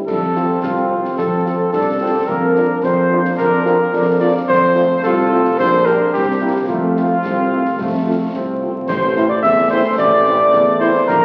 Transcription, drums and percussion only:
0.08 concert bass drum, crash
0.36 snare
0.63 concert bass drum, snare
1.05 snare
1.19 concert bass drum, snare
1.46 snare
1.73 concert bass drum, snare
2.28 concert bass drum
2.56 snare
2.84 concert bass drum, snare
3.25 snare
3.38 concert bass drum, snare
3.66 snare
3.93 concert bass drum, snare
4.49 concert bass drum, crash
4.76 snare
5.04 concert bass drum, snare
5.45 snare
5.59 concert bass drum, snare
5.87 snare
6.14 concert bass drum, snare
6.69 concert bass drum
6.97 snare
7.24 concert bass drum, snare
7.65 snare
7.79 concert bass drum, snare
8.34 concert bass drum, snare
8.89 concert bass drum, snare, crash
9.17 snare
9.44 concert bass drum, snare
9.99 concert bass drum, snare
10.26 snare
10.54 concert bass drum, snare
10.81 snare
10.95 snare
11.09 concert bass drum, snare

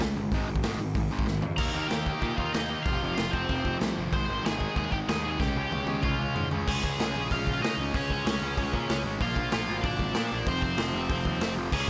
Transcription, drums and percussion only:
0.01 snare
0.32 kick, open hi-hat
0.56 kick
0.63 snare, open hi-hat
0.95 kick, open hi-hat
1.19 kick
1.27 snare
1.42 floor tom
1.58 kick, crash
1.90 snare, crash
2.06 kick
2.22 kick, crash
2.38 kick
2.54 snare, crash
2.86 kick, crash
3.17 snare, crash
3.33 kick
3.49 kick, crash
3.65 kick
3.81 snare, crash
4.13 kick, crash
4.46 snare, crash
4.60 kick
4.76 kick, crash
4.92 kick
5.09 snare, crash
5.40 kick, snare
5.72 high tom
5.87 high tom
6.03 kick, mid tom
6.36 floor tom
6.51 floor tom
6.68 kick, crash
6.84 kick
7.00 snare, open hi-hat
7.31 kick, open hi-hat
7.47 kick
7.64 snare, open hi-hat
7.94 kick, open hi-hat
8.10 kick
8.26 snare, open hi-hat
8.57 kick, open hi-hat
8.74 kick
8.89 snare, open hi-hat
9.20 kick, open hi-hat
9.36 kick
9.52 snare, open hi-hat
9.84 kick, open hi-hat
9.99 kick
10.14 snare, open hi-hat
10.46 kick, open hi-hat
10.62 kick
10.78 snare, open hi-hat
11.10 kick, open hi-hat
11.25 kick
11.41 snare, open hi-hat
11.72 kick, crash

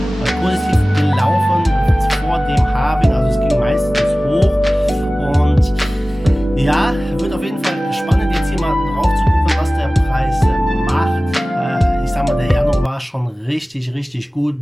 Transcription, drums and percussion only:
0.26 clap, closed hi-hat
0.73 kick, closed hi-hat
0.96 clap
1.19 closed hi-hat
1.65 closed hi-hat
1.88 kick
2.11 clap, closed hi-hat
2.57 kick, closed hi-hat
3.04 kick, closed hi-hat
3.50 closed hi-hat
3.96 clap, closed hi-hat
4.42 kick, closed hi-hat
4.65 clap
4.88 closed hi-hat
5.34 closed hi-hat
5.58 kick
5.80 clap, closed hi-hat
6.26 kick, closed hi-hat
6.73 closed hi-hat
7.19 closed hi-hat
7.65 clap, closed hi-hat
8.11 kick, closed hi-hat
8.35 clap
8.58 closed hi-hat
9.04 closed hi-hat
9.27 kick
9.49 clap, closed hi-hat
9.96 kick, closed hi-hat
10.42 kick, closed hi-hat
10.89 closed hi-hat
11.34 clap, closed hi-hat
11.81 kick, closed hi-hat
12.27 closed hi-hat
12.50 kick, cross-stick
12.73 closed hi-hat

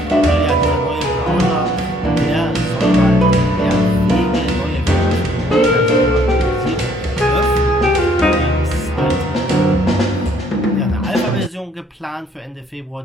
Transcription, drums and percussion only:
0.10 ride
0.23 hi-hat pedal, ride
0.49 ride
0.63 ride
1.01 hi-hat pedal, ride
1.40 ride
1.65 snare
1.78 ride
2.03 kick
2.17 ride
2.55 hi-hat pedal, ride
2.80 snare, ride
2.94 ride
3.33 hi-hat pedal, ride
3.71 snare, ride
3.96 kick
4.09 ride
4.34 snare
4.48 ride
4.73 kick
4.87 hi-hat pedal, ride
5.00 snare
5.11 snare, ride
5.25 ride
5.38 snare
5.51 snare
5.64 hi-hat pedal, ride
5.88 ride
6.15 snare
6.28 snare
6.41 ride
6.66 snare
6.79 hi-hat pedal, ride
7.04 kick, ride
7.18 hi-hat pedal, ride
7.42 snare, ride
7.56 ride
7.81 snare
7.95 hi-hat pedal, ride
8.19 kick, ride
8.33 ride
8.71 ride
9.10 ride
9.35 snare
9.49 snare, hi-hat pedal, ride
9.73 kick
9.87 snare
9.99 snare
10.25 kick, hi-hat pedal
10.38 snare
10.51 high tom
10.64 high tom
10.90 kick
11.03 snare
11.15 snare
11.27 floor tom
11.40 hi-hat pedal

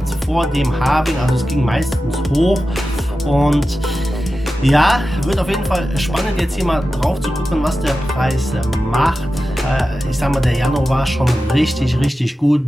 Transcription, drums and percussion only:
0.00 high conga, low conga
0.12 cross-stick, closed hi-hat
0.22 kick, closed hi-hat
0.43 cross-stick, closed hi-hat
0.55 closed hi-hat, muted conga
0.65 closed hi-hat
0.86 closed hi-hat, muted conga, high conga
1.07 snare, clap, closed hi-hat
1.28 cross-stick, closed hi-hat
1.40 high conga
1.50 closed hi-hat
1.71 high conga, low conga
1.82 closed hi-hat
1.92 kick, closed hi-hat
2.14 cross-stick, closed hi-hat
2.25 kick, closed hi-hat, muted conga
2.35 closed hi-hat
2.56 closed hi-hat, high conga
2.77 snare, clap, closed hi-hat
2.99 kick, cross-stick, closed hi-hat
3.20 closed hi-hat
3.32 muted conga
3.41 high conga, low conga
3.53 cross-stick, closed hi-hat
3.62 kick, closed hi-hat
3.84 cross-stick, closed hi-hat
3.95 closed hi-hat, muted conga
4.05 closed hi-hat
4.26 closed hi-hat, muted conga, high conga
4.48 snare, clap, closed hi-hat
4.69 cross-stick, closed hi-hat
4.80 high conga
4.90 closed hi-hat
5.12 high conga, low conga
5.23 closed hi-hat
5.33 kick, closed hi-hat
5.54 cross-stick, closed hi-hat
5.65 kick, closed hi-hat, muted conga
5.75 closed hi-hat
5.97 closed hi-hat, high conga
6.18 snare, clap, closed hi-hat
6.39 kick, cross-stick, closed hi-hat
6.60 closed hi-hat
6.72 muted conga
6.82 high conga, low conga
6.93 cross-stick, closed hi-hat
7.03 kick, closed hi-hat
7.24 cross-stick, closed hi-hat
7.36 closed hi-hat, muted conga
7.45 closed hi-hat
7.66 closed hi-hat, muted conga, high conga
7.88 snare, clap, closed hi-hat
8.09 cross-stick, closed hi-hat
8.21 high conga
8.31 closed hi-hat
8.52 high conga, low conga
8.63 closed hi-hat
8.73 kick, closed hi-hat
8.94 cross-stick, closed hi-hat
9.06 kick, closed hi-hat, muted conga
9.16 closed hi-hat
9.37 closed hi-hat, high conga
9.58 snare, clap, closed hi-hat
9.79 kick, cross-stick, closed hi-hat
10.01 closed hi-hat
10.12 muted conga
10.22 high conga, low conga
10.34 cross-stick, closed hi-hat
10.43 kick, closed hi-hat
10.55 closed hi-hat
10.65 cross-stick, closed hi-hat
10.76 kick, closed hi-hat, muted conga
10.86 closed hi-hat
11.07 closed hi-hat, muted conga, high conga
11.28 snare, clap, closed hi-hat
11.50 cross-stick, closed hi-hat
11.61 high conga
11.71 closed hi-hat
11.92 high conga, low conga
12.04 closed hi-hat

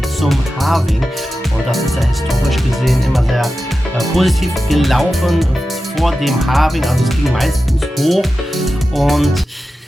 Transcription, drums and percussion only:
0.04 open hi-hat, tambourine
0.18 closed hi-hat, tambourine
0.32 kick, snare, closed hi-hat, tambourine
0.46 closed hi-hat
0.60 open hi-hat, tambourine
0.75 tambourine
0.88 kick, closed hi-hat, tambourine
1.17 open hi-hat, tambourine
1.31 closed hi-hat, tambourine
1.45 kick, snare, closed hi-hat, tambourine
1.74 open hi-hat, tambourine
1.88 closed hi-hat, tambourine
2.02 kick, closed hi-hat, tambourine
2.16 closed hi-hat, tambourine
2.30 open hi-hat, tambourine
2.45 closed hi-hat, tambourine
2.58 kick, snare, closed hi-hat, tambourine
2.73 closed hi-hat
2.87 open hi-hat, tambourine
3.02 tambourine
3.15 kick, closed hi-hat, tambourine
3.44 open hi-hat, tambourine
3.58 closed hi-hat, tambourine
3.72 kick, snare, closed hi-hat, tambourine
4.00 open hi-hat, tambourine
4.14 closed hi-hat, tambourine
4.28 kick, closed hi-hat, tambourine
4.43 closed hi-hat, tambourine
4.57 open hi-hat, tambourine
4.71 closed hi-hat, tambourine
4.85 kick, snare, closed hi-hat, tambourine
4.99 closed hi-hat
5.14 open hi-hat, tambourine
5.28 tambourine
5.42 kick, closed hi-hat, tambourine
5.70 open hi-hat, tambourine
5.84 closed hi-hat, tambourine
5.98 kick, snare, closed hi-hat, tambourine
6.27 open hi-hat, tambourine
6.41 closed hi-hat, tambourine
6.55 kick, closed hi-hat, tambourine
6.70 closed hi-hat, tambourine
6.84 open hi-hat, tambourine
6.98 closed hi-hat, tambourine
7.11 kick, snare, closed hi-hat, tambourine
7.26 closed hi-hat
7.40 open hi-hat, tambourine
7.55 tambourine
7.68 kick, closed hi-hat, tambourine
7.97 open hi-hat, tambourine
8.11 closed hi-hat, tambourine
8.25 kick, snare, closed hi-hat, tambourine
8.53 open hi-hat, tambourine
8.67 closed hi-hat, tambourine
8.81 kick, closed hi-hat, tambourine
8.96 closed hi-hat, tambourine
9.09 open hi-hat, tambourine
9.24 closed hi-hat, tambourine
9.38 kick, snare, closed hi-hat, tambourine

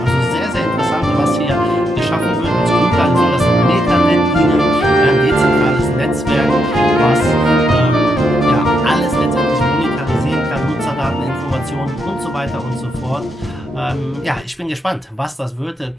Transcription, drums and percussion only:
0.07 concert bass drum, snare
0.42 snare
0.54 concert bass drum, snare, crash
0.78 snare
0.90 snare
1.02 concert bass drum, snare
1.14 snare
1.26 snare
1.49 concert bass drum, snare
1.85 snare
1.97 concert bass drum, snare
2.32 snare
2.44 concert bass drum, snare, crash
2.69 snare
2.80 snare
2.92 concert bass drum, snare
3.04 snare
3.16 snare
3.40 concert bass drum, snare
3.76 snare
3.88 concert bass drum, snare
4.24 snare
4.36 concert bass drum, snare, crash
4.59 snare
4.71 snare
4.83 concert bass drum, snare
4.95 snare
5.07 snare
5.32 concert bass drum, snare
5.79 concert bass drum, snare
6.27 concert bass drum, snare, crash
6.51 snare
6.63 snare
6.75 concert bass drum, snare
6.87 snare
6.99 snare
7.22 concert bass drum, snare
7.58 snare
7.70 concert bass drum, snare
8.06 snare
8.17 concert bass drum, snare, crash
8.41 snare
8.53 snare
8.65 concert bass drum, snare
8.77 snare
8.88 snare
9.12 concert bass drum, snare
9.48 snare
9.60 concert bass drum, snare
9.96 snare
10.07 concert bass drum, snare, crash
10.31 snare
10.43 snare
10.56 concert bass drum, snare
10.67 snare
10.80 snare
11.03 concert bass drum, snare
11.39 snare
11.50 concert bass drum, snare
11.86 snare
11.98 concert bass drum, snare, crash
12.22 snare
12.34 snare
12.46 concert bass drum, snare
12.58 snare
12.70 snare
12.94 concert bass drum, snare
13.42 concert bass drum, snare
13.89 concert bass drum, snare, crash
14.13 snare
14.25 snare
14.36 concert bass drum, snare

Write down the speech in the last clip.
Also sehr, sehr interessant, was hier geschaffen wird. Als Grundlage soll das Metanet dienen, ja, ein dezentrales Netzwerk, was ähm, ja alles letztendlich monetarisieren kann, Nutzerdaten, Informationen und so weiter und so fort. Ähm, ja, ich bin gespannt, was das wird.